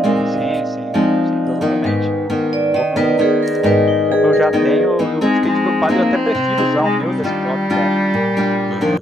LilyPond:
<<
  \new Staff \with { instrumentName = "Vibraphone" } { \time 4/4 \key f \dorian \tempo 4 = 133 r1 | ces''4. d''8 ees''8 ces''8 aes'8 bes'8 | ces''8 ees'8 aes'8 bes'4 r4. | r1 |
r1 | }
  \new Staff \with { instrumentName = "Nylon-string guitar" } { \time 4/4 \key f \dorian << { <aes c' ees'>2 <aes c' ees'>4. <ees ces' ees'>8~ | <ees ces' ees'>4 <ees ces' ees'>4 r8 <ees ces' ees'>8 <ees ces' ees'>4 | <ees ces' ees'>2 <ees ces' ees'>8 r8 <e ces' dis'>8 <bis dis' gis'>8~ | <bis dis' gis'>4 <c' ees' aes'>4 r8 <c' ees' aes'>4. |
<g d' f'>4 <g d' f'>4 r8 <g d' f'>4 <ees bes d'>8 | } \\ { bes,2 f2 | aes,2 ees2 | aes,2 ees4 r4 | f2 c2 |
ees2 bes,2 | } >> }
  \new Staff \with { instrumentName = "Cello" } { \clef bass \time 4/4 \key f \dorian r1 | r1 | r2. r8 gis8 | aes4 bes8 c'4. aes8 g8~ |
g2.~ g8 f8 | }
>>